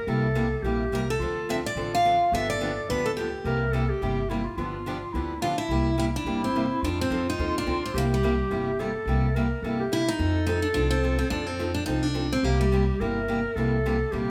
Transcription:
Already playing: clarinet A#4
0.07 upright bass C2, steel-string acoustic guitar C3 G3 A#3 E4 G4, clarinet A4
0.35 steel-string acoustic guitar C3 G3 A#3 E4 G4
0.59 upright bass A#1, clarinet A4
0.63 steel-string acoustic guitar C3 G3 A#3 E4 G4, clarinet G4
0.92 upright bass C2, steel-string acoustic guitar C3 G3 A#3 E4 G4 A#4
1.10 steel-string acoustic guitar A4
1.19 upright bass D2, steel-string acoustic guitar D3 F3 C4 D4 A4, clarinet F4
1.49 steel-string acoustic guitar D3 F3 C4 D4 A4 E5
1.66 steel-string acoustic guitar D5
1.75 upright bass A1, steel-string acoustic guitar D3 F3 C4 D4 A4, clarinet F4
1.95 steel-string acoustic guitar F5
2.05 steel-string acoustic guitar D3 F3 C4 D4 A4
2.32 upright bass G1, steel-string acoustic guitar D3 F3 B3 D4 G4 E5, clarinet A4
2.50 steel-string acoustic guitar D5
2.61 steel-string acoustic guitar D3 F3 B3 D4 G4
2.89 upright bass D2, steel-string acoustic guitar D3 F3 B3 D4 G4 B4
3.06 steel-string acoustic guitar A4
3.17 steel-string acoustic guitar D3 F3 B3 D4 G4
3.44 upright bass C2, steel-string acoustic guitar C3 G3 A#3 E4 G4, clarinet A#4
3.72 steel-string acoustic guitar C3 G3 A#3 E4 G4, clarinet A4
3.90 clarinet G4
4.01 upright bass G1, steel-string acoustic guitar C3 G3 A#3 E4 G4
4.30 steel-string acoustic guitar C3 G3 A#3 E4 G4, clarinet E4
4.45 clarinet F4
4.57 upright bass G1, steel-string acoustic guitar D3 F3 B3 D4 G4, clarinet F4
4.86 steel-string acoustic guitar D3 F3 B3 D4 G4
5.13 upright bass D2, steel-string acoustic guitar D3 F3 B3 D4 G4, clarinet E4
5.42 steel-string acoustic guitar D3 F3 B3 D4 F4 G4, clarinet D4
5.58 steel-string acoustic guitar E4
5.69 upright bass C2, steel-string acoustic guitar C3 G3 A#3 E4 G4, clarinet E4
5.98 steel-string acoustic guitar C3 G3 A#3 E4 G4
6.16 steel-string acoustic guitar D4
6.25 upright bass G1, steel-string acoustic guitar C3 G3 A#3 E4 G4
6.44 steel-string acoustic guitar C4
6.56 steel-string acoustic guitar C3 G3 A#3 E4 G4
6.82 upright bass F2, steel-string acoustic guitar F3 C4 D4 D#4 A4, clarinet F4
7.01 steel-string acoustic guitar C4
7.10 upright bass F2, steel-string acoustic guitar F3 C4 D#4 A4
7.30 steel-string acoustic guitar D#4
7.39 upright bass D#2, steel-string acoustic guitar F3 C4 D#4 A4
7.58 steel-string acoustic guitar D4
7.66 upright bass D2, steel-string acoustic guitar F3 C4 D#4 A4
7.86 steel-string acoustic guitar C4
7.94 upright bass C2, steel-string acoustic guitar C3 G3 A#3 E4 G4, clarinet G4
8.14 steel-string acoustic guitar G3
8.23 steel-string acoustic guitar C3 G3 A#3 E4 G4
8.50 upright bass G1, steel-string acoustic guitar C3 G3 A#3 E4 G4
8.79 steel-string acoustic guitar C3 G3 A#3 E4 G4, clarinet A4
9.06 upright bass C2, steel-string acoustic guitar C3 G3 A#3 E4 G4
9.35 steel-string acoustic guitar C3 G3 A#3 E4 G4, clarinet A#4
9.62 upright bass G1, steel-string acoustic guitar C3 G3 A#3 E4 G4, clarinet A4
9.80 clarinet G4
9.92 steel-string acoustic guitar C3 G3 A#3 E4 G4
10.08 steel-string acoustic guitar D#4
10.19 upright bass F2, steel-string acoustic guitar F3 C4 D#4 A4, clarinet A4
10.47 steel-string acoustic guitar F3 C4 D#4 A4
10.62 steel-string acoustic guitar D4
10.74 upright bass C2, steel-string acoustic guitar F3 C4 D4 D#4 A4
10.91 steel-string acoustic guitar C4
11.03 steel-string acoustic guitar F3 C4 D#4 A4
11.19 steel-string acoustic guitar C4
11.30 upright bass F2, steel-string acoustic guitar F3 C4 D4 D#4 A4
11.46 steel-string acoustic guitar C4
11.59 steel-string acoustic guitar F3 C4 D#4 A4
11.74 steel-string acoustic guitar D4
11.86 upright bass C2, steel-string acoustic guitar F3 C4 D#4 A4
12.03 steel-string acoustic guitar D4
12.14 steel-string acoustic guitar F3 C4 D#4 A4
12.33 steel-string acoustic guitar C4
12.43 upright bass C2, steel-string acoustic guitar C3 G3 A#3 E4 G4, clarinet G4
12.61 steel-string acoustic guitar G3
12.72 steel-string acoustic guitar C3 G3 A#3 E4 G4
13.00 upright bass G1, steel-string acoustic guitar C3 G3 A#3 E4 G4, clarinet A#4
13.28 steel-string acoustic guitar C3 G3 A#3 E4 G4
13.55 upright bass C2, steel-string acoustic guitar C3 G3 A#3 E4 G4, clarinet A4
13.86 steel-string acoustic guitar C3 G3 A#3 E4 G4
14.12 upright bass A#1, steel-string acoustic guitar C3 G3 A#3 E4 G4, clarinet G4

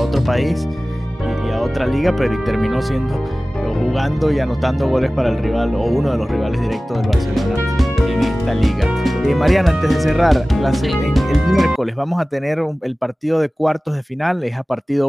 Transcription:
Already playing: fingered electric bass C2, grand piano A#2 A#3 D4 F4 A#4 D5, tonewheel organ A#3 D4 F4 D5, horn section F4 A#4
0.15 fingered electric bass D2, mid tom, tambourine
0.25 floor tom
0.33 fingered electric bass D#2, tonewheel organ D#3 A#3 D4 G4, grand piano D#3 D#4 G4 A#4 C#5, string section D#4 G5 A#5 D6
0.41 grand piano D5
0.58 tonewheel organ A#3 G4
0.77 fingered electric bass A#1, tonewheel organ D4 A#4
1.02 tonewheel organ A#3 G4
1.19 fingered electric bass G1, grand piano G2 D#4 G4 A#4 C#5, tonewheel organ D#3 A#3 C#4 G4, horn section A#3 C#4 G4, string section C#6
1.42 grand piano D#4 G4 A#4 C5
1.62 fingered electric bass F1, horn section C#4 D#4 A#4
1.84 fingered electric bass G1, grand piano D#4 G4 A#4 C#5
2.03 fingered electric bass G#1, grand piano G#2 G#3 D#4 G4 C5, tonewheel organ D#3 G#3 C4 G4, horn section C4 D#4 G4, string section D#5 C6
2.46 fingered electric bass G1
2.70 fingered electric bass A#1
2.88 fingered electric bass G#1
3.11 grand piano D#4 G4 G#4 A#4
3.31 fingered electric bass F1
3.54 fingered electric bass G1, grand piano D#4 G4 G#4 D5
3.73 fingered electric bass A1, grand piano A2 D#4 F4 A4 C5, tonewheel organ D#3 G3 C4 F4, string section F5 A5
3.80 tonewheel organ A3
4.16 fingered electric bass C2
4.59 fingered electric bass D#2
4.82 grand piano D#4 F4 A4 D#5
5.01 fingered electric bass D2
5.24 fingered electric bass C2, grand piano D#4 F4 A4 D5
5.42 fingered electric bass A#1, grand piano A#2 D4 F4 G#4 A#4, tonewheel organ F3 A#3 D4 G#4, string section D5 F5 G#5 A#5
5.86 fingered electric bass D2, grand piano G4 C5
6.11 grand piano G#4 D5
6.29 fingered electric bass C#2, grand piano C#3 C#4 F4 G#4 B4, tonewheel organ F3 B3 C#4 G#4, string section C#5 G#5 B5
6.52 fingered electric bass A#1, grand piano C#4 F4 G#4 B4 B5
6.71 grand piano F5 G#5 A#5, snare
6.95 grand piano B4 F5 F#5, mid tom
7.04 floor tom
7.13 fingered electric bass F#1, tonewheel organ F#3 A#3 C#4 A#4 F5, grand piano A#3 C#4 F4 F#4 A#4, kick, crash
7.37 snare, ride
7.44 grand piano A#3 C#4 F4 F#4 A#4
7.55 fingered electric bass C#2, horn section A#4, ride
7.79 horn section C#5, kick, snare, ride
7.96 fingered electric bass A#1, grand piano A#2 A#3 C#4 E4 F#4 A#4, tonewheel organ A#3 C#4 E4, horn section C#4 E4 A#4, kick, ride
8.00 tonewheel organ F#3 A4
8.05 tonewheel organ A#4
8.19 fingered electric bass G#1, grand piano A#3 C#4 E4 F#4 G#4, snare, ride
8.40 fingered electric bass G#1, ride
8.63 fingered electric bass A#1, horn section G#4, kick, snare, ride
8.81 fingered electric bass B1, grand piano B2 A#3 B3 D#4 F#4 A#4, tonewheel organ B2 F#3 D#4 G#4, horn section D#4 F#4 A#4, kick, ride
8.89 tonewheel organ A#4
9.05 snare, ride
9.14 grand piano A#3 B3 D#4 F#4 A#4
9.23 fingered electric bass D#2, horn section B4, ride
9.47 fingered electric bass F#2, horn section C#5, kick, snare, ride
9.66 fingered electric bass F2, horn section F#4 A#4 D#5, kick, ride
9.89 fingered electric bass D#2, grand piano A#3 B3 D#4 F#4 A#4, snare, ride
10.08 fingered electric bass G#1, ride
10.31 fingered electric bass A#1, kick, snare, ride
10.49 fingered electric bass C2, grand piano C3 G#3 C4 D#4 F#4 G#4, tonewheel organ F#3 G#3 C4 D#4 G#4, kick, ride
10.73 snare, ride
10.81 grand piano G#3 C4 D#4 F#4 G#4
10.88 horn section G#4, grand piano A#4
10.92 fingered electric bass C#2, ride
11.16 horn section D#4 F#4 C5, kick, snare, ride
11.34 fingered electric bass D#2, kick, ride
11.57 grand piano G#3 C4 D#4 F#4 G#4, horn section D#4 F#4 C5, snare, ride

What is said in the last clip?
otro país y, y a otra liga, pero y terminó siendo o jugando y anotando goles para el rival o uno de los rivales directos del Barcelona en esta liga. Eh, Mariana, antes de cerrar, en, el miércoles vamos a tener el partido de cuartos de final, es a partido